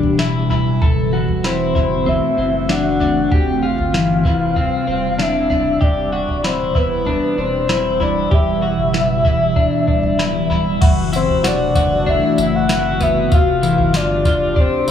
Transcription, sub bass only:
Already playing: D1
0.82 F#1
1.29 E1
1.75 F#1
2.38 F#1
3.32 F1
3.79 G1
4.25 F1
4.88 E1
5.82 E1
6.28 D1
6.75 E1
7.38 E1
8.32 E1
8.78 F#1
9.25 E1
9.88 D1
10.82 F#1
11.29 E1
11.75 F#1
12.38 F#1
13.32 F1
13.79 G1
14.25 F1

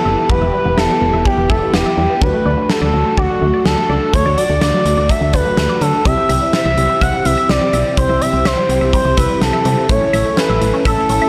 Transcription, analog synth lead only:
Already playing: A4
0.29 B4
0.53 B4
0.78 A4
1.25 G4
1.50 A4
1.73 G4
2.21 B4
2.63 B4
2.70 A4
3.17 F#4
3.65 A4
4.13 C#5
4.37 D5
4.61 D5
5.09 E5
5.33 B4
5.81 A4
6.05 E5
6.53 E5
7.01 F#5
7.25 E5
7.49 D5
7.97 C5
8.21 E5
8.45 C5
8.93 C5
9.17 B4
9.41 A4
9.89 C#5
10.37 B4
10.85 A4
11.09 A4

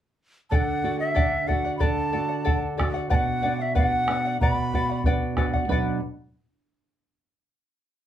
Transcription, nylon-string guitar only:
0.52 D3
0.84 F#4
1.17 D4
1.50 F#4
1.83 D3
2.15 F#4
2.46 D4
2.80 F#4
3.12 B2
3.44 D4
3.77 B3
4.09 D4
4.41 B2
4.74 F#4
5.06 D4
5.37 F#4
5.68 B2 F#3 D4 B4 F#5 B5

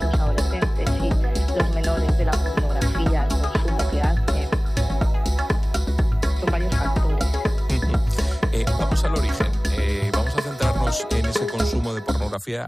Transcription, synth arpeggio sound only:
0.38 C#4
0.87 C#4
1.00 C#4
1.11 D#4
1.24 B3
1.49 C#4
1.60 G#3
2.33 C#4
2.82 C#4
2.95 C#4
3.06 D#4
3.19 B3
3.31 C#4
3.44 G#4
3.55 E4
3.68 C#4
3.79 C#4
4.28 C#4
4.77 C#4
4.90 C#4
5.01 D#4
5.14 G#4
5.39 C#4
5.50 G#3
6.23 C#4
6.72 C#4
6.85 C#4
6.96 D#4
7.09 G#4
7.34 C#4
7.45 G#3
8.18 C#4
8.67 C#4
8.80 C#4
8.92 D#4
9.05 G#4
9.29 C#4
9.40 G#3
10.14 C#4
10.62 C#4
10.75 C#4
10.87 D#4
11.00 G#4
11.11 G#4
11.24 C#5
11.35 G#3
11.60 G#3
12.09 C#4

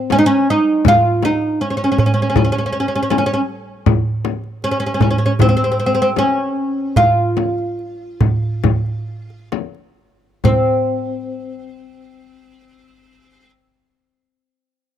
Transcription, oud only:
Already playing: C4
0.12 C#4
0.19 D#4
0.26 C#4
0.50 D#4
0.88 F4
1.25 D#4
1.61 C#4
1.70 C#4
1.77 C#4
1.84 C#4
1.92 C#4
1.99 C#4
2.06 C#4
2.14 C#4
2.22 C#4
2.30 C#4
2.37 C#4
2.45 C#4
2.52 C#4
2.58 C#4
2.66 C#4
2.73 C#4
2.80 C#4
2.88 C#4
2.96 C#4
3.03 C#4
3.10 C#4
3.18 C#4
3.26 C#4
3.34 C#4
4.64 C#4
4.71 C#4
4.80 C#4
4.86 C#4
4.94 C#4
5.02 C#4
5.11 C#4
5.18 C#4
5.26 C#4
5.41 C4
5.49 C4
5.57 C4
5.64 C4
5.72 C4
5.80 C4
5.86 C4
5.95 C4
6.02 C4
6.18 C#4
6.97 F4
10.45 C4

